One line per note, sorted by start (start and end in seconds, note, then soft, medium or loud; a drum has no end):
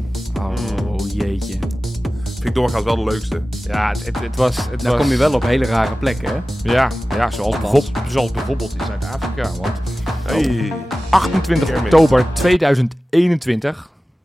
0.04 0.15 A#1 medium
0.15 0.20 A#2 medium
0.15 open hi-hat loud
0.25 0.36 A#1 medium
0.25 closed hi-hat medium
0.36 0.41 G#2 medium
0.36 kick loud
0.36 closed hi-hat medium
0.47 0.57 A#1 medium
0.57 0.62 A#2 medium
0.57 open hi-hat medium
0.68 0.78 A#1 medium
0.68 closed hi-hat medium
0.78 0.83 A#2 medium
0.78 kick loud
0.78 closed hi-hat medium
0.89 0.99 A#1 medium
0.99 1.05 G#2 medium
0.99 open hi-hat loud
1.10 1.20 A#1 medium
1.10 closed hi-hat medium
1.20 1.26 A#2 medium
1.20 kick loud
1.20 closed hi-hat medium
1.31 1.41 A#1 medium
1.41 1.47 A#2 medium
1.41 open hi-hat loud
1.52 1.62 A#1 medium
1.52 closed hi-hat medium
1.63 1.68 G#2 medium
1.63 kick loud
1.63 closed hi-hat medium
1.73 1.84 A#1 medium
1.84 1.89 A#2 medium
1.84 open hi-hat loud
1.94 2.05 A#1 medium
1.94 closed hi-hat medium
2.05 2.10 A#2 medium
2.05 kick loud
2.05 closed hi-hat medium
2.16 2.26 A#1 medium
2.26 2.31 G#2 medium
2.26 open hi-hat loud
2.37 2.47 A#1 medium
2.37 closed hi-hat medium
2.47 2.52 A#2 medium
2.47 kick loud
2.47 closed hi-hat medium
2.58 2.68 A#1 medium
2.68 2.74 A#2 medium
2.68 kick medium
2.68 open hi-hat loud
2.79 2.89 A#1 medium
2.79 closed hi-hat medium
2.89 2.95 G#2 medium
2.89 kick loud
2.89 closed hi-hat medium
3.00 3.10 A#1 medium
3.10 3.16 A#2 medium
3.10 open hi-hat loud
3.21 3.31 A#1 medium
3.21 closed hi-hat medium
3.32 3.37 A#2 medium
3.32 kick loud
3.32 closed hi-hat medium
3.42 3.53 A#1 medium
3.53 3.58 G#2 medium
3.53 open hi-hat loud
3.63 3.74 A#1 medium
3.63 closed hi-hat medium
3.74 3.79 A#2 medium
3.74 kick loud
3.74 closed hi-hat medium
3.85 3.95 A#1 medium
3.95 4.00 A#2 medium
3.95 open hi-hat medium
4.06 4.16 A#1 medium
4.06 closed hi-hat medium
4.16 4.21 A#2 medium
4.16 kick loud
4.16 clap loud
4.16 closed hi-hat medium
4.27 4.37 A#1 medium
4.37 4.43 A#2 medium
4.37 open hi-hat loud
4.48 4.58 A#1 medium
4.48 closed hi-hat medium
4.58 4.64 G#2 medium
4.58 kick loud
4.58 clap loud
4.58 closed hi-hat medium
4.69 4.79 A#1 medium
4.79 4.85 A#2 medium
4.79 open hi-hat medium
4.90 5.00 A#1 medium
4.90 closed hi-hat medium
5.00 5.06 A#2 medium
5.00 kick loud
5.00 clap loud
5.00 closed hi-hat medium
5.11 5.22 A#1 medium
5.22 5.27 G#2 medium
5.22 open hi-hat loud
5.33 5.43 A#1 medium
5.33 closed hi-hat medium
5.43 5.48 A#2 medium
5.43 kick loud
5.43 clap loud
5.43 closed hi-hat medium
5.54 5.64 A#1 medium
5.64 5.69 A#2 medium
5.64 open hi-hat medium
5.75 5.85 A#1 medium
5.75 closed hi-hat medium
5.85 5.90 G#2 medium
5.85 kick loud
5.85 clap loud
5.85 closed hi-hat medium
5.96 6.06 A#1 medium
6.06 6.12 A#2 medium
6.06 kick medium
6.06 open hi-hat loud
6.17 6.27 A#1 medium
6.17 closed hi-hat medium
6.27 6.33 A#2 medium
6.27 kick loud
6.27 clap loud
6.27 closed hi-hat medium
6.38 6.48 A#1 medium
6.49 6.54 G#2 medium
6.49 open hi-hat medium
6.59 6.69 A#1 medium
6.59 closed hi-hat medium
6.70 6.75 A#2 medium
6.70 kick loud
6.70 clap loud
6.70 closed hi-hat medium
6.80 6.91 A#1 medium
6.91 6.96 A#2 medium
6.91 open hi-hat loud
7.01 7.12 A#1 medium
7.01 closed hi-hat medium
7.12 7.17 G#2 medium
7.12 kick loud
7.12 clap loud
7.12 closed hi-hat medium
7.23 7.33 A#1 medium
7.33 7.38 A#2 medium
7.33 open hi-hat medium
7.44 7.54 A#1 medium
7.44 closed hi-hat medium
7.54 7.59 A#2 medium
7.54 kick loud
7.54 clap loud
7.54 closed hi-hat medium
7.65 7.75 A#1 medium
7.75 7.81 G#2 medium
7.75 open hi-hat loud
7.86 7.96 A#1 medium
7.86 closed hi-hat medium
7.96 8.02 A#2 medium
7.96 kick loud
7.96 clap loud
7.96 closed hi-hat medium
8.07 8.17 A#1 medium
8.17 8.23 A#2 medium
8.17 open hi-hat medium
8.28 8.38 A#1 medium
8.28 closed hi-hat medium
8.39 8.44 G#2 medium
8.39 kick loud
8.39 clap loud
8.39 closed hi-hat medium
8.49 8.60 A#1 medium
8.60 8.65 A#2 medium
8.60 open hi-hat loud
8.70 8.81 A#1 medium
8.70 closed hi-hat medium
8.81 8.86 A#2 medium
8.81 kick loud
8.81 clap loud
8.81 closed hi-hat medium
8.92 9.02 A#1 medium
9.02 9.07 G#2 medium
9.02 open hi-hat medium
9.13 9.23 A#1 medium
9.13 closed hi-hat medium
9.23 9.28 A#2 medium
9.23 kick loud
9.23 clap loud
9.23 closed hi-hat medium
9.34 9.44 A#1 medium
9.44 9.50 A#2 medium
9.44 kick medium
9.44 open hi-hat loud
9.55 9.65 A#1 medium
9.55 closed hi-hat medium
9.65 9.71 G#2 medium
9.65 kick loud
9.65 clap loud
9.65 closed hi-hat medium
9.76 9.86 A#1 medium
9.86 9.92 A#2 medium
9.86 open hi-hat medium
9.97 10.07 A#1 medium
9.97 closed hi-hat medium
10.08 10.13 A#2 medium
10.08 kick loud
10.08 clap loud
10.08 closed hi-hat medium
10.08 swell medium
10.18 10.29 A#1 medium
10.29 10.37 A#3 medium
10.29 open hi-hat loud
10.39 10.50 A#1 medium
10.39 closed hi-hat medium
10.50 10.58 A#2 medium
10.61 10.66 C#3 medium
10.71 10.76 A#3 loud
10.92 10.97 A#2 medium
10.92 12.56 A#2 medium
10.92 12.56 F3 medium
10.92 kick loud
10.92 clap loud
10.92 closed hi-hat medium
10.92 crash loud
10.92 impact medium
11.03 11.13 A#1 medium
11.13 11.19 A#2 medium
11.13 kick medium
11.13 open hi-hat loud
11.24 11.34 A#1 medium
11.24 11.35 F3 loud
11.24 11.35 C#4 medium
11.24 11.35 A#4 loud
11.24 closed hi-hat medium
11.34 11.40 G#2 medium
11.34 kick loud
11.34 clap loud
11.34 closed hi-hat medium
11.45 11.55 A#1 medium
11.56 11.61 A#2 medium
11.56 11.62 F3 medium
11.56 11.62 C#4 medium
11.56 11.62 A#4 loud
11.56 open hi-hat medium
11.66 11.76 A#1 medium
11.66 closed hi-hat medium
11.77 11.82 A#2 medium
11.77 kick loud
11.77 clap loud
11.77 closed hi-hat medium
11.87 11.98 A#1 medium
11.87 11.98 F3 medium
11.87 11.98 C#4 medium
11.87 11.98 A#4 medium
11.98 12.03 G#2 medium
11.98 open hi-hat loud
12.08 12.19 A#1 medium
12.08 closed hi-hat medium
12.19 12.24 A#2 medium
12.19 kick loud
12.19 clap loud
12.19 closed hi-hat medium
12.30 12.40 A#1 medium
12.40 12.45 A#2 medium
12.40 12.47 F3 medium
12.40 12.47 C#4 medium
12.40 12.47 A#4 medium
12.40 open hi-hat medium
12.51 12.56 A#1 medium
12.51 closed hi-hat medium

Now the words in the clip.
Oh, Hmm. jeetje. Vind ik doorgaans wel de leukste. Ja, het, het, het was... Het Dan was, kom je wel op hele rare plekken, hè? Ja, ja zoals, Althans. bijvoorbeeld, zoals bijvoorbeeld in Zuid-Afrika. Want Hey. 28 Kermit. oktober 2021,